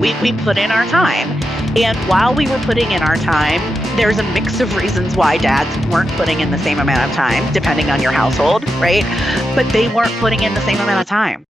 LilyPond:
<<
  \new Staff \with { instrumentName = "String section" } { \time 4/4 \key bes \lydian \tempo 4 = 174 r1 | r1 | r1 | r1 |
r1 | r1 | r1 | <g c' c''>1 | }
  \new Staff \with { instrumentName = "Distorted electric guitar" } { \clef bass \time 4/4 \key bes \lydian <d, a, d>8 <d, a,>8 <d, a,>8 <d, a, d>8 <bes, f bes>8 <bes, f>8 <g, d g>8 <g, d>8 | <d, a, d>8 <d, a,>8 <d, a,>8 <d, a, d>8 <d, a,>8 <d, a,>8 <d, a, d>8 <d, a,>8 | <d, a, d>8 <d, a,>8 <d, a,>8 <d, a, d>8 <a, e a>8 <a, e>8 <c g c'>8 <c g>8 | <d, a, d>8 <d, a,>8 <d, a,>8 <d, a, d>8 <d, a,>8 <d, a,>8 <d, a, d>8 <d, a,>8 |
<d, a, d>8 <d, a,>8 <d, a,>8 <d, a, d>8 <bes, f bes>8 <bes, f>8 <g, d g>8 <g, d>8 | d,8 r8 c8 d,8 bes,8 d,8 c4 | d,8 r8 c8 d,8 bes,8 d,8 c4 | c8 r8 bes8 c8 g8 c8 bes4 | }
  \new Staff \with { instrumentName = "Distorted electric guitar" } { \clef bass \time 4/4 \key bes \lydian <d, a, d>8 <d, a,>8 <d, a,>8 <d, a, d>8 <bes, f bes>8 <bes, f>8 <g, d g>8 <g, d>8 | <d, a, d>8 <d, a,>8 <d, a,>8 <d, a, d>8 <d, a,>8 <d, a,>8 <d, a, d>8 <d, a,>8 | <d, a, d>8 <d, a,>8 <d, a,>8 <d, a, d>8 <a, e a>8 <a, e>8 <c g c'>8 <c g>8 | <d, a, d>8 <d, a,>8 <d, a,>8 <d, a, d>8 <d, a,>8 <d, a,>8 <d, a, d>8 <d, a,>8 |
<d, a, d>8 <d, a,>8 <d, a,>8 <d, a, d>8 <bes, f bes>8 <bes, f>8 <g, d g>8 <g, d>8 | d,8 r8 c8 d,8 bes,8 d,8 c4 | d,8 r8 c8 d,8 bes,8 d,8 c4 | c8 r8 bes8 c8 g8 c8 bes4 | }
  \new Staff \with { instrumentName = "Picked electric bass" } { \clef bass \time 4/4 \key bes \lydian r1 | d,,4 d,,4 d,,8 d,,8 d,,8 d,,8 | d,,8 d,,8 gis,,4 a,,8 d,8 c,8 e,8 | d,,4 d,,4 d,,8 d,,8 d,,8 d,,8 |
d,,8 d,,8 d,,4 bes,,8 fis,,8 g,,8 e,,8 | d,,8 r8 c,8 d,,8 bes,,8 d,,8 c,4 | d,,8 r8 c,8 d,,8 bes,,8 d,,8 c,4 | c,8 r8 bes,8 c,8 g,8 c,8 bes,4 | }
  \new DrumStaff \with { instrumentName = "Drums" } \drummode { \time 4/4 r4 r4 r4 r4 | <bd rb>8 bd16 bd16 <rb sn>8 bd16 bd16 <bd rb>16 bd8 bd16 <rb sn>8 bd16 bd16 | <bd rb>8 bd16 bd16 <rb sn>8 bd16 bd16 <bd rb>16 bd8 bd16 <rb sn>8 bd16 bd16 | <bd rb>8 bd16 bd16 <rb sn>8 bd16 bd16 <bd rb>16 bd8 bd16 <rb sn>8 bd16 bd16 |
<bd rb>8 bd16 bd16 <rb sn>8 bd16 bd16 <bd sn>8 toml8 sn8 tomfh8 | <cymc bd>8 cymc8 <cymc sn>8 cymc8 <cymc bd>8 <cymc bd>8 <cymc sn>8 cymc8 | <cymc bd>8 cymc8 <cymc sn>8 cymc8 <cymc bd>8 <cymc bd>8 <cymc sn>8 cymc8 | <cymc bd>8 cymc8 <cymc sn>8 cymc8 <cymc bd>8 <cymc bd>8 <cymc sn>8 cymc8 | }
>>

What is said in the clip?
We we put in our time. And while we were putting in our time, there's a mix of reasons why dads weren't putting in the same amount of time, depending on your household, right? But they weren't putting in the same amount of time.